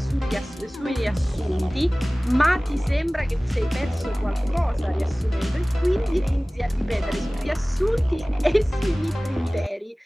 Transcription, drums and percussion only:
0.10 kick medium
0.10 closed hi-hat medium
0.32 snare loud
0.32 closed hi-hat medium
0.53 closed hi-hat medium
0.57 closed hi-hat medium
0.60 closed hi-hat medium
0.74 closed hi-hat medium
0.74 high tom medium
0.85 high tom medium
0.96 open hi-hat loud
1.06 closed hi-hat soft
1.06 mid tom medium
1.17 kick loud
1.17 closed hi-hat medium
1.17 crash loud
1.38 closed hi-hat medium
1.59 closed hi-hat medium
1.81 kick medium
1.81 closed hi-hat medium
2.02 snare loud
2.02 closed hi-hat medium
2.23 closed hi-hat medium
2.27 closed hi-hat medium
2.30 closed hi-hat medium
2.44 closed hi-hat medium
2.66 open hi-hat medium
2.77 closed hi-hat soft
2.87 kick loud
2.87 closed hi-hat medium
3.08 closed hi-hat medium
3.30 closed hi-hat medium
3.51 kick medium
3.51 snare medium
3.51 closed hi-hat medium
3.72 snare loud
3.72 closed hi-hat medium
3.93 closed hi-hat medium
3.97 closed hi-hat medium
4.01 closed hi-hat medium
4.15 closed hi-hat medium
4.36 open hi-hat medium
4.47 closed hi-hat soft
4.57 kick loud
4.57 closed hi-hat medium
4.79 closed hi-hat medium
5.00 closed hi-hat medium
5.21 kick medium
5.21 closed hi-hat medium
5.42 snare loud
5.42 closed hi-hat medium
5.64 closed hi-hat medium
5.67 closed hi-hat medium
5.71 closed hi-hat medium
5.85 closed hi-hat medium
6.06 open hi-hat medium
6.17 closed hi-hat soft
6.27 kick loud
6.27 closed hi-hat medium
6.49 closed hi-hat medium
6.70 closed hi-hat medium
6.91 kick medium
6.91 snare medium
6.91 closed hi-hat medium
7.13 snare loud
7.13 closed hi-hat medium
7.34 closed hi-hat soft
7.37 closed hi-hat medium
7.41 closed hi-hat medium
7.55 closed hi-hat medium
7.76 open hi-hat medium
7.87 closed hi-hat soft
7.98 kick loud
7.98 closed hi-hat medium
8.19 closed hi-hat medium
8.40 closed hi-hat medium
8.61 kick medium
8.61 closed hi-hat medium
8.83 snare loud
8.83 closed hi-hat medium
9.04 closed hi-hat soft
9.08 closed hi-hat medium
9.11 closed hi-hat medium
9.25 closed hi-hat medium
9.47 open hi-hat medium
9.57 closed hi-hat soft

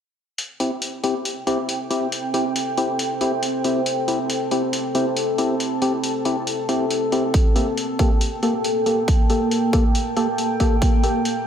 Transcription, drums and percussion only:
0.38 closed hi-hat medium
0.60 closed hi-hat medium
0.82 closed hi-hat medium
1.04 closed hi-hat medium
1.25 closed hi-hat medium
1.47 closed hi-hat soft
1.69 closed hi-hat medium
1.91 closed hi-hat medium
2.12 closed hi-hat medium
2.34 closed hi-hat medium
2.56 closed hi-hat medium
2.77 closed hi-hat soft
2.99 closed hi-hat medium
3.21 closed hi-hat medium
3.43 closed hi-hat medium
3.64 closed hi-hat medium
3.86 closed hi-hat medium
4.08 closed hi-hat medium
4.30 closed hi-hat medium
4.51 closed hi-hat medium
4.73 closed hi-hat medium
4.95 closed hi-hat medium
5.17 closed hi-hat medium
5.38 closed hi-hat medium
5.60 closed hi-hat medium
5.82 closed hi-hat medium
6.04 closed hi-hat medium
6.25 closed hi-hat soft
6.47 closed hi-hat medium
6.69 closed hi-hat soft
6.91 closed hi-hat medium
7.12 closed hi-hat soft
7.34 kick loud
7.34 closed hi-hat medium
7.56 closed hi-hat soft
7.77 closed hi-hat medium
7.99 kick loud
7.99 closed hi-hat soft
8.21 closed hi-hat medium
8.43 closed hi-hat soft
8.64 closed hi-hat medium
8.86 closed hi-hat soft
9.08 kick loud
9.08 closed hi-hat medium
9.30 closed hi-hat soft
9.51 closed hi-hat medium
9.73 kick loud
9.73 closed hi-hat soft
9.95 closed hi-hat medium
10.17 closed hi-hat soft
10.38 closed hi-hat medium
10.60 kick medium
10.60 closed hi-hat soft
10.82 kick loud
10.82 closed hi-hat medium
11.04 closed hi-hat medium
11.25 closed hi-hat medium

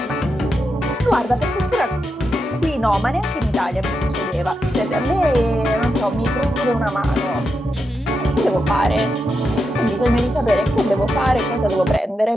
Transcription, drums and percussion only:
0.10 high conga medium
0.22 mid tom medium
0.40 floor tom medium
0.52 kick loud
0.52 closed hi-hat medium
0.52 muted conga soft
0.52 low conga medium
0.82 closed hi-hat medium
1.00 kick loud
1.00 closed hi-hat medium
1.00 high conga medium
1.12 snare loud
1.12 closed hi-hat medium
1.12 muted conga soft
1.30 muted conga soft
1.30 high conga medium
1.41 kick loud
1.41 closed hi-hat medium
1.41 low conga medium
1.60 kick loud
1.73 closed hi-hat medium
1.90 muted conga soft
2.03 closed hi-hat medium
2.03 high conga medium
2.21 kick medium
2.21 snare soft
2.21 high conga medium
2.32 snare loud
2.32 closed hi-hat medium
2.51 muted conga soft
2.51 high conga medium
2.63 kick loud
2.63 closed hi-hat medium
2.63 low conga medium
2.93 closed hi-hat medium
2.93 muted conga soft
2.93 low conga medium
3.23 closed hi-hat medium
3.41 kick medium
3.41 closed hi-hat medium
3.41 high conga medium
3.54 snare loud
3.54 closed hi-hat medium
3.54 muted conga soft
3.71 muted conga soft
3.71 high conga medium
3.83 kick medium
3.83 closed hi-hat medium
3.83 low conga medium
4.02 kick loud
4.14 closed hi-hat medium
4.14 muted conga soft
4.32 closed hi-hat soft
4.45 closed hi-hat medium
4.45 high conga medium
4.62 kick medium
4.62 snare soft
4.62 high conga medium
4.74 snare loud
4.74 closed hi-hat medium
4.93 snare soft
4.93 high conga medium
5.05 closed hi-hat medium
5.05 low conga medium
5.35 kick loud
5.35 closed hi-hat medium
5.35 muted conga soft
5.35 low conga medium
5.53 muted conga soft
5.65 closed hi-hat medium
5.83 kick medium
5.83 closed hi-hat medium
5.83 high conga medium
5.95 snare loud
5.95 closed hi-hat medium
5.95 muted conga soft
6.13 muted conga soft
6.13 high conga medium
6.24 kick loud
6.24 closed hi-hat medium
6.24 low conga loud
6.43 kick loud
6.56 closed hi-hat loud
6.87 closed hi-hat medium
6.87 high conga medium
7.04 kick medium
7.04 snare soft
7.04 high conga medium
7.16 snare loud
7.16 closed hi-hat medium
7.16 muted conga soft
7.34 snare soft
7.34 high conga medium
7.46 kick medium
7.46 closed hi-hat medium
7.46 low conga medium
7.76 closed hi-hat medium
7.76 muted conga soft
7.76 low conga medium
7.95 muted conga soft
8.06 closed hi-hat medium
8.25 kick medium
8.25 closed hi-hat medium
8.25 high conga medium
8.37 snare loud
8.37 closed hi-hat medium
8.54 muted conga soft
8.54 high conga medium
8.66 kick loud
8.66 closed hi-hat medium
8.66 low conga medium
8.85 kick loud
8.97 closed hi-hat medium
8.97 muted conga soft
9.15 closed hi-hat medium
9.27 open hi-hat medium
9.27 high conga medium
9.45 kick medium
9.45 snare soft
9.45 high conga medium
9.57 snare loud
9.57 closed hi-hat medium
9.57 muted conga soft
9.75 snare soft
9.75 high conga medium
9.86 closed hi-hat medium
9.86 low conga medium
10.06 kick loud
10.17 kick loud
10.17 closed hi-hat medium
10.17 tambourine medium
10.17 low conga medium
10.36 tambourine soft
10.36 muted conga soft
10.47 closed hi-hat medium
10.47 tambourine medium
10.65 kick medium
10.65 closed hi-hat medium
10.65 high conga medium
10.78 snare loud
10.78 closed hi-hat medium
10.78 tambourine medium
10.78 muted conga soft
10.96 muted conga soft
10.96 high conga medium
11.08 kick medium
11.08 closed hi-hat medium
11.08 tambourine medium
11.08 low conga medium
11.26 kick loud
11.26 tambourine soft
11.38 closed hi-hat medium
11.38 tambourine medium
11.38 muted conga soft
11.57 muted conga soft
11.68 closed hi-hat medium
11.68 tambourine soft
11.68 high conga medium
11.86 kick medium
11.86 snare soft
11.86 tambourine soft
11.86 high conga medium

